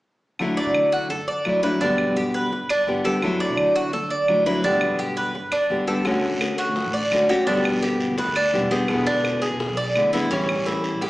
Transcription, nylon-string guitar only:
0.39 D3 F#3 A3 D4 E4
1.10 muted nylon-string guitar stroke
1.45 F#3 A3 D4 E4
1.63 F#3 A3 D4 E4
1.80 B2 D3 G3 B3 G4
2.52 muted nylon-string guitar stroke
2.87 D3 G3 B3 G4
3.04 D3 G3 B3 G4
3.22 D3 F#3 A3 D4 E4
3.93 muted nylon-string guitar stroke
4.28 F#3 A3 D4 E4
4.46 F#3 A3 D4 E4
4.63 B2 D3 G3 B3 G4
5.34 muted nylon-string guitar stroke
5.69 D3 G3 B3 G4
5.87 D3 G3 B3 G4
6.04 D3 A3 C#4 F#4
6.76 muted nylon-string guitar stroke
7.12 D3 A3 C#4 F#4
7.29 A3 C#4 F#4
7.47 B2 D3 G3 B3 G4
8.18 muted nylon-string guitar stroke
8.53 D3 G3 B3 G4
8.71 D3 G3 B3 G4
8.88 B2 D3 G#3 B3 E4
9.60 muted nylon-string guitar stroke
9.96 D3 G#3 B3 E4
10.13 D3 G#3 B3 E4
10.31 E3 G3 C#4 E4
11.02 muted nylon-string guitar stroke

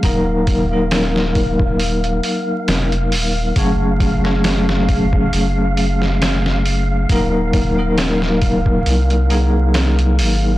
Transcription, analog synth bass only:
0.03 D#1
2.68 F1
3.13 D#1
3.56 F#1
5.34 F#1
7.10 D#1
8.87 C2
10.19 G#1

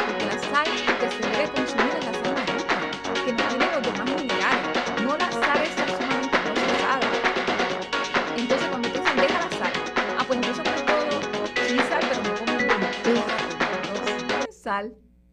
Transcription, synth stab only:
Already playing: B3 F#4 B4
0.32 B3 F#4 G#4
0.66 B3 F#4 G#4
1.00 B3 F#4 G#4
1.34 B3 F#4 G#4
1.56 B3 F#4 G#4
1.79 B3 F#4 B4
2.13 B3 F#4 G#4
2.47 C#4 F#4 A#4
2.81 C#4 F#4 A#4
3.15 C#4 F#4 A#4
3.38 C#4 F#4 A#4
3.61 C#4 F#4 C#5
3.95 C#4 F#4 A#4
4.29 C#4 F#4 A#4
4.64 C#4 F#4 A#4
4.97 C#4 F#4 A#4
5.20 C#4 F#4 A#4
5.43 C#4 F#4 C#5
5.77 C#4 F#4 A#4
6.10 C#4 F#4 A#4
6.45 C#4 F#4 A#4
6.79 C#4 F#4 A#4
7.02 C#4 F#4 A#4
7.25 C#4 F#4 C#5
7.59 C#4 F#4 A#4
7.92 C#4 F#4 A#4
8.27 C#4 F#4 A#4
8.61 C#4 F#4 A#4
8.83 C#4 F#4 A#4
9.18 C#4 F#4 A#4
9.75 B3 F#4 G#4
10.09 B3 F#4 G#4
10.43 B3 F#4 G#4
10.66 B3 F#4 G#4
10.88 B3 F#4 B4
11.23 B3 F#4 G#4
11.56 B3 F#4 G#4
11.91 B3 F#4 G#4
12.24 B3 F#4 G#4
12.48 B3 F#4 G#4
12.70 B3 F#4 B4
13.04 B3 F#4 G#4
13.38 B3 F#4 G#4
13.72 B3 F#4 G#4
14.06 B3 F#4 G#4
14.29 B3 F#4 G#4

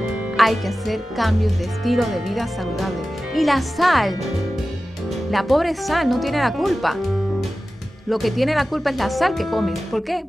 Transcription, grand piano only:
Already playing: G3 A3 C4 E4 G4
1.10 F#3 A#3 C4 D#4 G#4
2.66 F3 A#3 C4 D4 G4
4.19 E3 A#3 C4 C#4 G4
4.97 F3 A3 C4 E4 G4
6.13 G#3 A#3 C4 C#4 F4
7.29 G3 A#3 C#4 D#4 F4

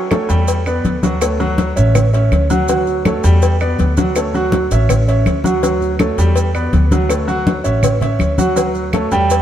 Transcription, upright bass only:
0.30 E2
0.85 D2
1.77 A1
2.32 D2
3.24 E2
3.80 D2
4.71 A1
5.26 D2
6.18 E2
6.73 D2
7.65 A1
8.20 D2
9.12 E2

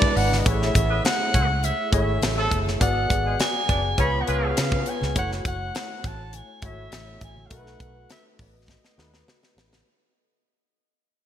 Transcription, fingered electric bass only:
0.16 G#1
0.46 A1
0.75 A1
1.34 C#2
1.93 G#1
2.23 A1
2.52 F#1
2.81 G#1
3.11 G#1
3.69 F#1
3.98 C#2
4.28 C#2
4.58 C#3
5.02 C#2
5.16 F#1
5.45 F#1
6.04 A1
6.63 G#1
6.92 A1
7.21 A1
7.51 B1
7.80 B1
8.39 A1
8.98 D#2
9.57 A1

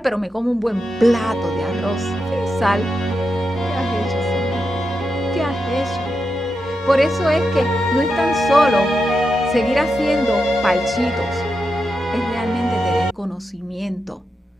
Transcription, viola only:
0.72 A#3
1.23 C#4
1.72 A#3
2.20 C#4
2.66 A#3
3.13 C#4
3.58 B3
4.05 C#4
4.51 B3
5.01 C#4
5.51 B3
6.06 C#4
6.59 A#4
8.10 D#5
9.58 C#5
10.98 A#4
11.45 G#4
11.92 B4
12.40 A#4

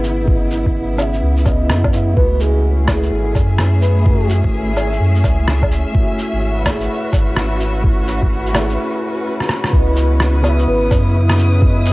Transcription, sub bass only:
Already playing: G#1
0.66 G#1
1.22 C#2
1.69 F#2
2.17 C#2
3.11 G#1
3.35 F#2
4.45 G#1
5.00 F#2
5.24 C#2
6.33 G#1
7.13 G#1
8.23 G#1
9.73 C#2
10.67 G#1
10.91 F#2

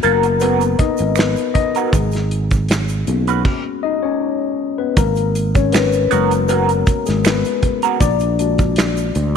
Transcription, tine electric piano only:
Already playing: A#3 B3 F#4
0.03 A#3 A#4
0.40 B3 B4
0.79 D#4 D#5
1.17 B3 B4
1.54 D#4 D#5
1.93 G#3 G#4
3.07 A#3 B3 C#4 F#4
3.83 D#4 D#5
4.03 C#4 C#5
4.78 B3 B4
4.97 A#3 A#4
5.55 C#4 C#5
5.73 B3 B4
6.11 G#3 B3 F#4
6.48 A#3 A#4
7.06 G#3 G#4
7.25 B3 B4
8.00 D4 D5
8.39 G#3 D4 F#4

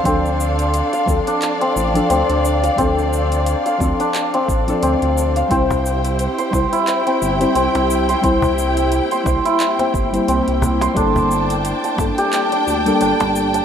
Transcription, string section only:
Already playing: D4 A4 F5
0.05 D5
5.50 E4 G4 C5 G5
8.23 A#3
10.96 D4 G5 A5

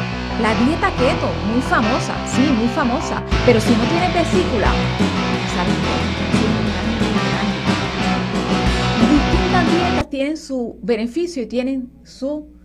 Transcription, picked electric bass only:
Already playing: B1
0.12 B1
0.30 B1
0.46 E1
0.63 E1
0.80 E1
0.97 E1
1.15 A1
1.31 E1
1.49 E1
1.65 B1
1.83 C2
1.99 C2
2.15 C2
2.33 G2
2.50 C2
2.66 C2
2.83 C2
3.00 C2
3.17 C2
3.32 A1
3.50 A1
3.68 A1
3.84 C#2
4.01 A1
4.17 A1
4.34 E1
4.66 B1
4.83 B1
5.00 F#2
5.16 B1
5.33 B1
5.49 B1
5.66 D#2
5.82 E1
5.98 E1
6.15 E1
6.33 E1
6.51 A1
6.66 E1
6.83 E1
7.00 B1
7.15 C2
7.31 C2
7.49 C2
7.66 G2
7.83 C2
8.00 B1
8.17 B1
8.33 B1
8.50 B1
8.66 B1
9.00 B1
9.33 B1
9.49 B1
9.66 B1
9.82 E2

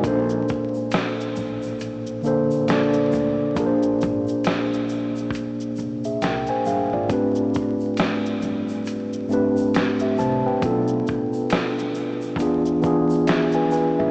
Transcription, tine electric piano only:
0.02 A#2 A#3 D4
0.06 A4 C5
2.22 D3 A#3 D4
2.26 A4 C5
2.66 A#2 A#3 D4
2.70 A4 D5
3.55 A#2 A#3 D4 G#4
3.60 A#4
3.66 C5
6.05 G#4 E5
6.22 A#4 G5
6.49 C5 G#5
6.66 G#4 F5
6.93 F4 D5
7.07 A2 A3 C4 D4
7.12 G4 B4
9.28 A2 A3 C4 D4
9.32 G4 B4
10.02 G4 E5
10.19 C5 A5
10.46 B4 G5
10.60 B2 B3 C#4
10.64 F4 A4
10.69 D4
12.37 E3 B3 D4 F4
12.42 G#4
12.81 E3 B3 D4
12.85 F4 G#4
13.27 G#4 E5
13.55 B4 G#5
13.72 B4 G#5
13.99 G#4 E5

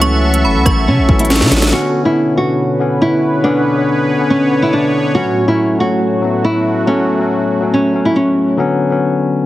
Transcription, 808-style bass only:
Already playing: C#2
0.44 G1
0.55 C#2
0.66 A1
0.87 C#3
0.98 A1
1.09 A1
1.41 C#3
1.52 A1

